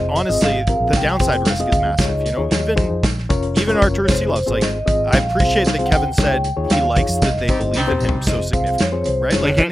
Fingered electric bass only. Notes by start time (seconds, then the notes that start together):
Already playing: F1
0.30 G#1
0.41 G#1
0.80 A#1
0.94 C2
1.20 F1
1.73 D2
1.99 C#2
2.38 D#2
2.51 D#2
2.90 F2
3.04 A#1
3.31 F1
3.83 F#1
4.09 F1
4.48 G#1
4.88 G#1
5.13 A#1
5.40 C2
5.92 D2
6.18 C#2
6.57 D#2
6.70 D#2
7.09 F2
7.22 C2
7.36 F1
7.62 G1
7.76 C2
8.02 A#1
8.15 C2
8.27 F1
8.54 C2
8.81 F2
9.08 C2
9.34 F1